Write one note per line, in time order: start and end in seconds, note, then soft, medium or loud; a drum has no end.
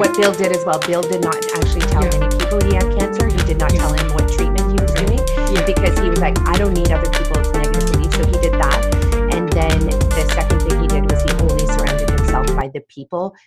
0.04 0.19 F4 loud
0.04 closed hi-hat medium
0.14 closed hi-hat medium
0.24 0.39 A4 medium
0.24 clap loud
0.24 closed hi-hat medium
0.34 closed hi-hat medium
0.44 0.81 C5 medium
0.44 closed hi-hat medium
0.54 closed hi-hat medium
0.73 closed hi-hat medium
0.83 clap loud
0.83 closed hi-hat medium
0.93 closed hi-hat medium
1.03 1.18 A#4 medium
1.03 closed hi-hat medium
1.13 closed hi-hat medium
1.23 1.60 A4 medium
1.23 closed hi-hat soft
1.32 closed hi-hat medium
1.42 closed hi-hat medium
1.49 closed hi-hat medium
1.56 closed hi-hat medium
1.62 1.91 G1 loud
1.62 2.61 D3 medium
1.62 1.77 G4 medium
1.62 kick loud
1.62 closed hi-hat medium
1.72 closed hi-hat medium
1.82 2.81 G3 medium
1.82 1.97 A#4 medium
1.82 clap loud
1.82 closed hi-hat medium
1.91 2.58 G1 loud
1.91 kick loud
1.91 closed hi-hat medium
2.02 2.39 C5 medium
2.02 closed hi-hat medium
2.12 closed hi-hat medium
2.21 2.60 D4 medium
2.31 closed hi-hat medium
2.41 3.40 D5 loud
2.41 2.56 D5 medium
2.41 clap loud
2.41 closed hi-hat medium
2.51 closed hi-hat medium
2.61 2.70 G1 loud
2.61 3.59 D4 medium
2.61 2.76 A#4 medium
2.61 kick medium
2.61 closed hi-hat medium
2.70 2.99 G1 loud
2.70 kick loud
2.70 closed hi-hat medium
2.81 3.79 A#3 medium
2.81 2.96 A#4 medium
2.81 closed hi-hat medium
3.00 3.39 G3 medium
3.00 3.15 A4 medium
3.00 closed hi-hat medium
3.20 3.39 G1 loud
3.20 4.19 D3 medium
3.20 3.35 G4 medium
3.20 kick loud
3.20 closed hi-hat medium
3.30 closed hi-hat medium
3.40 3.68 G1 loud
3.40 4.38 G3 medium
3.40 3.55 A#4 medium
3.40 kick loud
3.40 clap loud
3.40 closed hi-hat medium
3.49 closed hi-hat soft
3.60 3.97 C5 medium
3.60 closed hi-hat medium
3.69 4.17 G1 loud
3.69 kick medium
3.69 closed hi-hat medium
3.79 4.17 D4 medium
3.79 open hi-hat medium
3.89 closed hi-hat medium
3.99 4.78 D5 loud
3.99 clap loud
3.99 closed hi-hat medium
4.09 closed hi-hat medium
4.19 4.76 G1 loud
4.19 4.78 D4 medium
4.19 4.34 A#4 medium
4.19 kick medium
4.19 closed hi-hat medium
4.28 closed hi-hat medium
4.38 4.78 A#3 medium
4.38 4.75 G4 medium
4.38 closed hi-hat medium
4.58 4.78 G3 medium
4.58 closed hi-hat medium
4.78 5.06 D1 loud
4.78 5.77 D3 loud
4.78 4.93 D5 medium
4.78 kick loud
4.78 closed hi-hat medium
4.88 closed hi-hat medium
4.98 5.96 F3 medium
4.98 5.13 A#4 medium
4.98 clap loud
4.98 closed hi-hat medium
5.07 5.74 D1 loud
5.07 kick loud
5.07 closed hi-hat medium
5.17 5.54 C5 medium
5.17 closed hi-hat medium
5.27 closed hi-hat medium
5.37 5.75 D4 medium
5.47 closed hi-hat medium
5.57 5.72 D5 medium
5.57 6.56 D5 loud
5.57 clap loud
5.57 closed hi-hat medium
5.67 closed hi-hat medium
5.76 5.86 D1 loud
5.76 6.75 D4 medium
5.76 5.92 A4 medium
5.76 kick loud
5.76 closed hi-hat medium
5.86 6.27 D1 loud
5.86 kick medium
5.86 closed hi-hat medium
5.96 6.95 A3 medium
5.96 6.12 A4 medium
5.96 closed hi-hat medium
6.16 6.54 F3 medium
6.16 6.31 G4 medium
6.16 closed hi-hat medium
6.26 6.35 F1 loud
6.36 6.55 D1 loud
6.36 7.34 D3 medium
6.36 6.51 F4 loud
6.36 kick loud
6.36 closed hi-hat medium
6.46 closed hi-hat medium
6.55 6.84 D1 loud
6.55 7.54 F3 medium
6.55 6.71 A4 medium
6.55 kick loud
6.55 clap loud
6.55 closed hi-hat medium
6.65 closed hi-hat soft
6.75 7.12 C5 medium
6.75 closed hi-hat medium
6.85 7.32 D1 loud
6.85 kick medium
6.85 closed hi-hat medium
6.95 7.33 D4 medium
7.05 closed hi-hat medium
7.15 7.94 D5 loud
7.15 clap loud
7.15 closed hi-hat medium
7.25 closed hi-hat medium
7.34 7.91 D1 loud
7.34 7.94 D4 medium
7.34 7.50 A#4 medium
7.34 kick medium
7.34 closed hi-hat medium
7.44 closed hi-hat medium
7.54 7.94 A3 medium
7.54 7.91 A4 medium
7.54 closed hi-hat soft
7.64 closed hi-hat medium
7.74 7.94 F3 medium
7.74 closed hi-hat medium
7.81 closed hi-hat medium
7.87 closed hi-hat medium
7.94 8.22 G1 loud
7.94 8.92 D3 medium
7.94 11.06 G3 medium
7.94 11.06 D4 medium
7.94 8.09 G4 medium
7.94 11.06 A#4 medium
7.94 kick loud
7.94 closed hi-hat medium
8.04 closed hi-hat medium
8.13 9.12 G3 medium
8.13 8.29 A#4 medium
8.13 clap loud
8.13 closed hi-hat medium
8.23 8.90 G1 loud
8.23 kick loud
8.23 closed hi-hat medium
8.33 8.70 C5 medium
8.33 closed hi-hat medium
8.43 closed hi-hat medium
8.53 8.91 D4 medium
8.63 closed hi-hat medium
8.73 9.71 D5 loud
8.73 8.88 D5 medium
8.73 clap loud
8.73 closed hi-hat medium
8.83 closed hi-hat medium
8.92 9.02 G1 loud
8.92 9.91 D4 medium
8.92 9.08 A#4 medium
8.92 kick loud
8.92 closed hi-hat medium
9.02 9.31 G1 loud
9.02 kick medium
9.02 closed hi-hat medium
9.12 10.11 A#3 medium
9.12 9.27 A#4 medium
9.12 closed hi-hat medium
9.32 9.70 G3 medium
9.32 9.47 A4 medium
9.32 closed hi-hat medium
9.52 9.71 G1 loud
9.52 10.50 D3 medium
9.52 9.67 G4 loud
9.52 kick loud
9.52 closed hi-hat medium
9.62 closed hi-hat medium
9.71 10.00 G1 loud
9.71 10.70 G3 medium
9.71 9.86 A#4 medium
9.71 kick loud
9.71 clap loud
9.71 closed hi-hat medium
9.81 closed hi-hat medium
9.91 10.28 C5 medium
9.91 closed hi-hat medium
10.01 10.48 G1 loud
10.01 kick medium
10.01 closed hi-hat medium
10.11 10.49 D4 medium
10.11 open hi-hat medium
10.21 closed hi-hat medium
10.30 11.09 D5 loud
10.30 clap loud
10.30 closed hi-hat medium
10.41 closed hi-hat medium
10.50 11.07 G1 loud
10.50 11.09 D4 medium
10.50 10.66 A#4 medium
10.50 kick medium
10.50 closed hi-hat medium
10.60 closed hi-hat medium
10.70 11.10 A#3 medium
10.70 11.07 G4 medium
10.70 closed hi-hat medium
10.90 11.10 G3 medium
10.90 closed hi-hat medium
11.10 11.38 D1 loud
11.10 12.61 D3 medium
11.10 12.08 D3 loud
11.10 12.61 A3 medium
11.10 12.61 F4 medium
11.10 11.25 D5 medium
11.10 kick loud
11.10 closed hi-hat medium
11.20 closed hi-hat medium
11.29 12.28 F3 medium
11.29 11.44 A#4 medium
11.29 clap loud
11.29 closed hi-hat medium
11.39 12.05 D1 loud
11.39 kick loud
11.39 closed hi-hat medium
11.49 11.86 C5 medium
11.49 closed hi-hat medium
11.59 closed hi-hat medium
11.69 12.07 D4 medium
11.79 closed hi-hat medium
11.88 12.04 D5 medium
11.88 12.61 D5 loud
11.88 clap loud
11.88 closed hi-hat medium
11.99 closed hi-hat medium
12.08 12.18 D1 loud
12.08 12.61 D4 medium
12.08 12.23 A4 medium
12.08 kick loud
12.08 closed hi-hat medium
12.18 12.59 D1 loud
12.18 kick loud
12.18 closed hi-hat medium
12.28 12.61 A3 medium
12.28 12.43 A4 medium
12.28 closed hi-hat medium
12.48 12.61 F3 medium
12.48 12.61 G4 medium
12.48 closed hi-hat medium
12.58 12.61 F1 loud